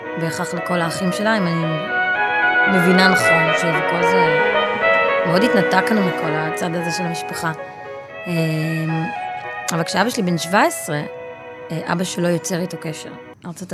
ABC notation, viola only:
X:1
M:2/4
L:1/8
Q:1/4=112
K:B
V:1 name="Viola"
B2 e d- | d c d f | g f ^e f | e d F A |
B d e c | B2 z2 | z F z F | z G z F |
z F z F | z F z F | D4- | D4 |]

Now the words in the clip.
בהכרח לכל האחים שלה, אם אני מבינה נכון. שוב, הכל זה... מאוד התנתקנו מכל הצד הזה של המשפחה. אמ, אבל כשאבא שלי בן 17, אה, אבא שלו יוצר איתו קשר. ארצות